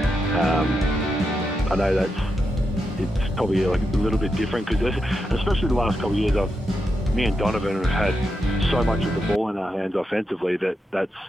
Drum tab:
CC |xxxxxxxx|x-------|--------|--------|
HH |--------|-ooooooo|oooooooo|oooooooo|
SD |--o---o-|--o---o-|--o---oo|--o---o-|
BD |o---o---|o--ooo--|o--ooo--|o--ooo--|

CC |--------|--------|
HH |oooooooo|oooooooo|
SD |--o---o-|--o---o-|
BD |o--ooo--|o--ooo--|